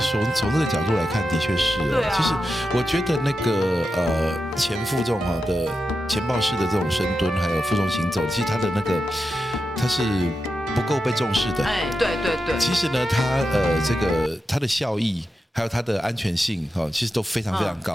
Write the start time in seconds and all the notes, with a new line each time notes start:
Already playing: E2 C4 C5
0.20 E4, high conga
0.42 D2 E3 G3 C4 E4 G4, high bongo, low bongo, high conga
0.66 C4, high conga
0.88 D3 A3 C4 F#4 A4, high bongo, high conga
1.11 A3 C4 F#4 C5, high bongo, high conga
1.33 high bongo, high conga
1.57 A1 A3 C4 F#4 C5, high bongo, high conga
1.80 muted nylon-string guitar stroke, high bongo, high conga
2.03 A1 A4, high conga
2.24 A#1 D3 A3 C4 F#4, high bongo, low bongo, high conga
2.48 G4 D5, high bongo, high conga
2.70 D3 G3 D4 F4, high bongo, high conga
2.92 G3 D4 F4, high conga
3.14 A4, high bongo, high conga
3.38 A#2 G3 D4 F4, high conga
3.61 A#4, muted nylon-string guitar stroke, high bongo, high conga
3.84 F4, high conga
4.06 D#2 D3 G3 D4 F4 G4, high bongo, low bongo, high conga
4.30 high conga
4.51 D#3 G3 C4 F4, high bongo, high conga
4.74 G3 C4 F4 G4, high bongo, high conga
4.98 high bongo, high conga
5.20 A#1 G3 C4 D#5, high bongo, high conga
5.43 muted nylon-string guitar stroke, high bongo, high conga
5.66 C2 G4 A#4, high conga
5.88 D2 G3 C4, high bongo, low bongo, high conga
6.12 A4 C5, high bongo, high conga
6.34 D3 A3 C4 F#4, high bongo, high conga
6.57 A3 C4 F#4, high conga
6.81 C5, high bongo, high conga
7.03 D2 A3 C4 F#4, high conga
7.25 D5, muted nylon-string guitar stroke, high bongo, high conga
7.49 F#4, high conga
7.72 G1 D3 A3 C4 F#4, high bongo, low bongo, high conga
7.94 high conga
8.16 D3 G3 A#3 D4 A4 A#4, high bongo, high conga
8.39 G3 A#3 D4 A4, high bongo, high conga
8.62 high bongo, high conga
8.85 D2 G3 A#3 D4 A4, high bongo, high conga
9.08 muted nylon-string guitar stroke, high bongo, high conga
9.31 C2 G4 A4, high conga
9.53 D2 G3 A#3 D4 A4, high bongo, low bongo, high conga
9.76 F#4 A4, high bongo, high conga
9.99 D3 A3 D4 F#4, high bongo, high conga
10.21 A3 D4 F#4, high conga
10.44 G4, high bongo, high conga, claves
10.67 A1 A3 D4 F#4, high conga
10.90 A4, muted nylon-string guitar stroke, high bongo, high conga
11.12 D4, high conga, claves
11.35 G1 D3 A3 D4 F#4, high bongo, low bongo, high conga
11.59 high conga
11.80 D3 F3 A#3 D4 F4, high bongo, high conga, claves
11.84 G4
12.04 F3 A#3 D4 F4 G4, high bongo, high conga
12.27 high bongo, high conga
12.49 D2 F3 A#3 D4 G4 A#4, high bongo, high conga, claves
12.72 muted nylon-string guitar stroke, high bongo, high conga
12.95 D2 F4 A#4, high conga
13.18 C2 F3 A#3 D4 G4, high bongo, low bongo, high conga, claves
13.40 G4 C5, high bongo, high conga
13.63 C3 D#3 A#3 C4 G4, high bongo, high conga
13.86 D#3 A#3 C4 D#4 G4, high conga
14.09 A4, high bongo, high conga, claves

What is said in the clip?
其实从从这个角度来看，的确是啊。其实我觉得那个呃前负重哈的。前抱式的这种深蹲，还有负重行走，其实它的那个它是不够被重视的。哎，对对对。其实呢，它呃，这个它的效益还有它的安全性哈，其实都非常非常高。